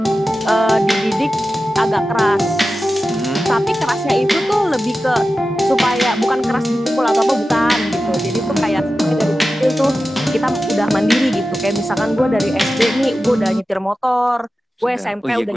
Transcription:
<<
  \new Staff \with { instrumentName = "Clean electric guitar" } { \time 4/4 \key g \minor \tempo 4 = 141 g'8 a'8 f'8 g'4 a'4. | g'8 f'8 g'8 f'4 g'8 f'4 | g'8 a'8 f'8 g'4 a'4. | g'8 f'8 g'8 f'4 g'8 bes4 |
ees'8 g'8 d'8 ees'4 f'4. | ees'8 d'8 ees'8 d'4 ees'8 c'4 | d'8 f'8 d'8 ees'4 f'4. | d'8 c'8 d'8 c'4 d'8 a4 | }
  \new Staff \with { instrumentName = "808-style bass" } { \clef bass \time 4/4 \key g \minor g,,8 d,8 bes,,8 g,,4 g,,8 d,8 g,,8 | g,,8 g,,8 g,8 g,4. g,,4 | g,,8 g,,4 g,,8. d,16 f,,8 g,,8 g,,8 | g,,8 g,,8 bes,,8 d,4. g,,4 |
r4. ees,4 ees,8 bes,8 ees,8 | ees,8 ees,8 ees8 ees4. ees,16 g,8 ees16 | d,8 d,4 d,8. a,16 c,8 d,8 d,8 | d,8 d,8 f,8 a,4. d,4 | }
  \new DrumStaff \with { instrumentName = "Drums" } \drummode { \time 4/4 \tuplet 3/2 { <hh bd>16 r16 r16 <hh bd>16 hh16 hh16 } hh8 <hh bd>8 <hc sn>8 <hh bd>8 hh32 hh32 hh32 hh32 <hh bd>8 | <hh bd>8 bd8 hh8 <hh bd>8 \tuplet 3/2 { <hc hh sn>16 r16 r16 hh16 hh16 hh16 } <hh bd>32 hh32 <hh bd>32 hh32 hh16 sn16 | \tuplet 3/2 { <hh bd>16 r16 r16 <hh bd>16 hh16 hh16 } hh8 <hh bd>8 <hc sn>8 <hh bd>8 hh32 hh32 hh32 hh32 <hh bd>8 | <hh bd>8 bd8 hh8 <hc hh hho bd sn>32 hh32 hh32 hh32 <hc hh sn>8 hh8 <hh bd>16 bd16 hh8 |
\tuplet 3/2 { hh16 r16 r16 hh16 hh16 hh16 } hh8 <hh bd>8 <hc sn>8 <hh bd>8 hh32 hh32 hh32 hh32 <hh bd>8 | <hh bd>8 bd8 hh8 <hh bd>8 \tuplet 3/2 { <hc hh sn>16 r16 r16 hh16 hh16 hh16 } <hh bd>32 hh32 <hh bd>32 hh32 hh16 sn16 | \tuplet 3/2 { <hh bd>16 r16 r16 <hh bd>16 hh16 hh16 } hh8 <hh bd>8 <hc sn>8 <hh bd>8 hh32 hh32 hh32 hh32 <hh bd>8 | <hh bd>8 bd8 hh8 <hc hh hho bd sn>32 hh32 hh32 hh32 <hc hh sn>8 hh8 <hh bd>16 bd16 hh8 | }
>>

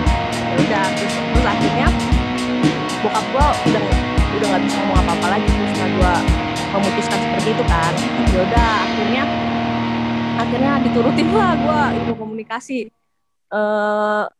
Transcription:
<<
  \new Staff \with { instrumentName = "Distorted electric guitar" } { \time 4/4 \key ees \minor \tempo 4 = 111 <ees, bes, ees ges bes ees'>8 <ees ges bes ees'>8 <ees ges bes ees'>4. <ees ges bes ees'>8 <ees, bes, ees ges bes ees'>8 <ees ges bes ees'>8 | <b, fis b dis' fis'>8 <b dis' fis'>8 <fis b dis' fis'>4. <b dis' fis'>8 <b, fis b dis' fis'>8 <b dis' fis'>8 | <des aes des' ees' aes'>8 <des' ees' aes'>8 <aes des' ees' aes'>8 <aes, ees aes c' ees'>4 <aes c' ees'>8 <aes, ees aes c' ees'>8 <aes c' ees'>8 | <ees, bes, ees ges bes ees'>8 <ees ges bes ees'>8 <ees ges bes ees'>4 <ees, bes, ees ges bes ees'>8 <ees ges bes ees'>8 <ees, bes, ees ges bes ees'>8 <ees ges bes ees'>8 |
<ees, bes, ees ges bes ees'>1~ | <ees, bes, ees ges bes ees'>1 | }
  \new DrumStaff \with { instrumentName = "Drums" } \drummode { \time 4/4 <hh bd>8 hh8 <hh sn>8 hh16 hh16 hh8 <hh bd>16 sn16 <hh sn>8 <hh bd>16 hh16 | <hh bd>8 hh8 <hh sn>8 hh8 hh8 <hh bd>16 hh16 <hh sn>8 <hh bd>8 | <hh bd>8 hh8 hh8 <hh bd>16 hh16 hh8 <hh bd>8 hh8 <hh bd>16 hh16 | <hh bd>8 hh8 hh8 hh8 hh8 <hh bd>16 hh16 hh8 <hh bd>8 |
<cymc bd>4 r4 r4 r4 | r4 r4 r4 r4 | }
>>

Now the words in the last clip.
ya udah terus terus akhirnya bokap gue udah udah nggak bisa ngomong apa apa lagi tuh setelah gue memutuskan seperti itu kan. Mhm. ya udah akhirnya akhirnya diturutin lah gue ilmu komunikasi. Eh